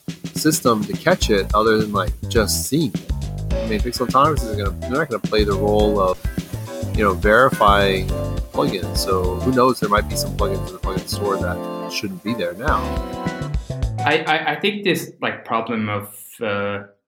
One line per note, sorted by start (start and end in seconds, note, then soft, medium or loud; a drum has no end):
0.08 snare medium
0.24 snare medium
0.36 snare medium
0.52 snare medium
0.65 snare medium
0.81 snare medium
0.93 snare loud
1.10 snare medium
1.22 1.45 A1 medium
1.22 kick medium
1.22 closed hi-hat medium
1.38 closed hi-hat soft
1.50 kick medium
1.50 closed hi-hat medium
1.66 muted slap bass stroke soft
1.66 closed hi-hat soft
1.78 muted slap bass stroke soft
1.78 snare loud
1.94 2.05 A2 medium
1.94 closed hi-hat soft
2.07 kick loud
2.07 closed hi-hat medium
2.23 2.34 G2 medium
2.23 closed hi-hat soft
2.36 2.60 E2 loud
2.36 kick medium
2.36 closed hi-hat medium
2.52 snare soft
2.52 closed hi-hat soft
2.65 closed hi-hat medium
2.81 closed hi-hat medium
2.95 snare loud
3.09 3.20 C#2 medium
3.09 kick medium
3.09 closed hi-hat soft
3.22 3.39 G1 medium
3.22 snare soft
3.22 closed hi-hat medium
3.38 3.49 G#1 medium
3.38 closed hi-hat soft
3.50 3.75 A1 loud
3.50 3.72 B3 medium
3.50 3.67 E4 medium
3.50 3.67 G4 medium
3.50 3.67 C#5 medium
3.50 kick loud
3.50 crash medium
3.67 muted clean electric guitar stroke soft
3.67 closed hi-hat soft
3.79 muted clean electric guitar stroke soft
3.79 kick medium
3.79 closed hi-hat medium
3.96 4.08 B3 medium
3.96 4.08 E4 medium
3.96 4.08 G4 medium
3.96 4.09 C#5 medium
3.96 muted slap bass stroke soft
3.96 closed hi-hat soft
4.08 muted slap bass stroke soft
4.08 muted clean electric guitar stroke soft
4.08 snare loud
4.24 4.35 A2 medium
4.24 muted clean electric guitar stroke soft
4.24 closed hi-hat medium
4.37 4.58 B3 medium
4.37 4.54 E4 medium
4.37 4.53 G4 medium
4.37 4.53 C#5 medium
4.37 kick loud
4.37 open hi-hat medium
4.53 4.66 G2 medium
4.53 muted clean electric guitar stroke soft
4.53 closed hi-hat soft
4.66 4.89 E2 loud
4.66 muted clean electric guitar stroke soft
4.66 kick loud
4.66 closed hi-hat medium
4.82 4.93 B3 medium
4.82 4.94 E4 medium
4.82 4.94 G4 medium
4.82 4.95 E5 medium
4.82 snare soft
4.82 closed hi-hat medium
4.95 muted clean electric guitar stroke soft
4.95 closed hi-hat medium
5.11 muted clean electric guitar stroke medium
5.11 closed hi-hat medium
5.24 muted clean electric guitar stroke soft
5.24 snare loud
5.39 5.49 C#2 medium
5.39 muted clean electric guitar stroke soft
5.39 kick medium
5.39 closed hi-hat soft
5.51 5.64 G1 medium
5.51 5.73 B3 medium
5.51 5.69 E4 medium
5.51 5.68 G4 medium
5.51 5.68 C#5 medium
5.51 snare soft
5.51 closed hi-hat medium
5.68 5.78 G#1 medium
5.68 muted clean electric guitar stroke soft
5.68 closed hi-hat soft
5.79 6.04 A1 loud
5.79 6.02 B3 medium
5.79 5.97 E4 medium
5.79 5.96 G4 medium
5.79 5.96 C#5 loud
5.79 kick loud
5.79 closed hi-hat medium
5.95 muted clean electric guitar stroke soft
5.95 closed hi-hat soft
6.08 muted clean electric guitar stroke soft
6.08 closed hi-hat medium
6.24 6.37 B3 medium
6.24 6.37 E4 medium
6.24 6.37 G4 medium
6.24 6.38 E5 medium
6.24 muted slap bass stroke soft
6.24 kick medium
6.24 closed hi-hat soft
6.37 muted slap bass stroke soft
6.37 muted clean electric guitar stroke soft
6.37 snare loud
6.53 6.64 A2 medium
6.53 muted clean electric guitar stroke medium
6.53 closed hi-hat medium
6.65 6.87 B3 medium
6.65 6.83 E4 medium
6.65 6.83 G4 medium
6.65 6.82 C#5 medium
6.65 open hi-hat medium
6.82 6.93 G2 medium
6.82 muted clean electric guitar stroke soft
6.82 closed hi-hat soft
6.94 7.18 E2 loud
6.94 muted clean electric guitar stroke soft
6.94 kick medium
6.94 closed hi-hat medium
7.10 closed hi-hat medium
7.22 7.41 B3 medium
7.22 7.40 E4 medium
7.22 7.39 G4 medium
7.22 7.39 E5 medium
7.22 kick medium
7.22 closed hi-hat medium
7.39 muted clean electric guitar stroke medium
7.39 closed hi-hat soft
7.52 7.73 B3 medium
7.52 7.68 E4 medium
7.52 7.67 G4 loud
7.52 7.67 C#5 medium
7.52 snare loud
7.67 7.79 C#2 medium
7.67 muted clean electric guitar stroke soft
7.67 kick medium
7.67 closed hi-hat soft
7.80 7.94 F1 medium
7.80 7.98 B3 medium
7.80 7.97 E4 medium
7.80 7.96 G4 medium
7.80 7.96 C#5 medium
7.80 snare soft
7.80 closed hi-hat medium
7.96 8.09 F#1 medium
7.96 muted clean electric guitar stroke soft
7.96 closed hi-hat soft
8.08 8.33 G1 loud
8.08 8.39 F3 medium
8.08 8.39 A3 medium
8.08 8.31 C4 medium
8.08 8.39 C4 medium
8.08 8.39 D4 loud
8.08 8.26 F4 medium
8.08 8.25 A4 medium
8.08 8.25 D5 medium
8.08 kick loud
8.08 closed hi-hat medium
8.24 muted clean electric guitar stroke medium
8.24 closed hi-hat soft
8.37 muted clean electric guitar stroke soft
8.37 kick medium
8.37 closed hi-hat medium
8.54 8.72 F3 medium
8.54 8.73 A3 medium
8.54 8.73 C4 medium
8.54 8.66 C4 medium
8.54 8.73 D4 medium
8.54 8.67 F4 medium
8.54 8.66 A4 medium
8.54 8.67 D5 medium
8.54 muted slap bass stroke soft
8.54 closed hi-hat soft
8.67 muted slap bass stroke medium
8.67 snare loud
8.82 8.93 G2 medium
8.82 9.60 F3 medium
8.82 9.60 A3 medium
8.82 8.89 B3 medium
8.82 9.60 D4 medium
8.82 muted clean electric guitar stroke soft
8.82 closed hi-hat medium
8.90 9.63 C4 medium
8.95 9.16 C4 medium
8.95 9.11 F4 medium
8.95 9.11 A4 medium
8.95 9.11 D5 medium
8.95 kick loud
8.95 open hi-hat medium
9.11 9.24 F2 medium
9.11 muted clean electric guitar stroke soft
9.11 closed hi-hat soft
9.24 9.48 E2 loud
9.24 muted clean electric guitar stroke soft
9.24 kick medium
9.24 closed hi-hat medium
9.40 9.52 C4 medium
9.40 9.53 F4 medium
9.40 9.53 A4 medium
9.40 9.54 E5 medium
9.40 snare soft
9.40 closed hi-hat medium
9.53 muted clean electric guitar stroke soft
9.53 closed hi-hat medium
9.69 muted clean electric guitar stroke soft
9.69 closed hi-hat soft
9.81 muted clean electric guitar stroke soft
9.81 snare loud
9.97 10.08 D2 medium
9.97 muted clean electric guitar stroke soft
9.97 kick medium
9.97 closed hi-hat soft
10.10 10.26 F1 medium
10.10 10.31 C4 medium
10.10 10.25 F4 medium
10.10 10.25 A4 medium
10.10 10.25 D5 medium
10.10 snare soft
10.10 closed hi-hat medium
10.26 10.36 F#1 medium
10.26 muted clean electric guitar stroke soft
10.26 closed hi-hat soft
10.38 10.62 G1 loud
10.38 10.68 F3 medium
10.38 10.68 A3 medium
10.38 10.60 C4 medium
10.38 10.68 C4 medium
10.38 10.69 D4 medium
10.38 10.54 F4 medium
10.38 10.54 A4 loud
10.38 10.54 D5 loud
10.38 kick loud
10.38 closed hi-hat medium
10.55 muted clean electric guitar stroke soft
10.55 closed hi-hat soft
10.67 muted clean electric guitar stroke soft
10.67 closed hi-hat medium
10.83 11.02 F3 medium
10.83 11.02 A3 medium
10.83 10.95 C4 soft
10.83 11.02 C4 medium
10.83 11.03 D4 medium
10.83 10.95 F4 medium
10.83 10.96 A4 medium
10.83 10.97 E5 medium
10.83 muted slap bass stroke medium
10.83 kick medium
10.83 closed hi-hat soft
10.96 muted clean electric guitar stroke soft
10.96 muted slap bass stroke medium
10.96 snare loud
11.12 11.22 G2 medium
11.12 11.89 F3 medium
11.12 11.89 A3 medium
11.12 11.89 C4 medium
11.12 11.89 D4 medium
11.12 muted clean electric guitar stroke soft
11.12 closed hi-hat medium
11.24 11.45 C4 medium
11.24 11.40 F4 medium
11.24 11.39 A4 medium
11.24 11.39 D5 medium
11.24 open hi-hat medium
11.40 11.51 F2 medium
11.40 muted clean electric guitar stroke soft
11.40 closed hi-hat soft
11.54 muted clean electric guitar stroke soft
11.81 11.99 C4 medium
11.81 11.97 F4 medium
11.81 11.97 A4 medium
11.81 11.97 E5 medium
11.97 muted clean electric guitar stroke soft
12.10 muted clean electric guitar stroke soft
12.26 12.37 C4 medium
12.26 12.38 F4 medium
12.26 12.38 A4 medium
12.26 12.38 D5 medium
12.38 muted clean electric guitar stroke soft
12.55 muted clean electric guitar stroke soft
12.67 12.91 D2 loud
12.67 13.46 F#3 medium
12.67 13.47 B3 medium
12.67 12.94 C4 medium
12.67 13.47 C4 medium
12.67 13.47 E4 loud
12.67 12.94 F#4 loud
12.67 12.94 B4 loud
12.67 12.95 E5 loud
12.67 kick loud
12.67 crash medium
12.84 closed hi-hat soft
12.96 kick loud
12.96 closed hi-hat medium
13.13 muted clean electric guitar stroke medium
13.13 muted slap bass stroke medium
13.13 closed hi-hat soft
13.25 13.46 C4 medium
13.25 13.46 F#4 medium
13.25 13.46 B4 medium
13.25 13.46 E5 medium
13.25 muted slap bass stroke soft
13.25 snare loud
13.41 13.51 D3 medium
13.41 closed hi-hat medium
13.54 muted clean electric guitar stroke soft
13.54 kick loud
13.54 open hi-hat medium
13.70 13.80 C3 medium
13.70 13.82 C4 medium
13.70 13.82 F#4 medium
13.70 13.82 B4 medium
13.70 13.82 E5 medium
13.70 closed hi-hat soft
13.82 14.06 A2 medium
13.82 muted clean electric guitar stroke soft
13.82 kick medium
13.82 closed hi-hat medium
13.98 14.10 C4 medium
13.98 14.11 F#4 medium
13.98 14.11 B4 medium
13.98 14.11 F#5 loud
13.98 snare soft
13.98 closed hi-hat medium
14.11 muted clean electric guitar stroke soft
14.11 closed hi-hat medium
14.27 muted clean electric guitar stroke soft
14.27 closed hi-hat medium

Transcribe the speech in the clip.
system to catch it other than like just seeing it. I mean, Pixel and Tonic is gonna. They're not gonna play the role of, you know, verifying plugins. So who knows? There might be some plugins in the plugin store that shouldn't be there now. I, I, I think this like problem of uh,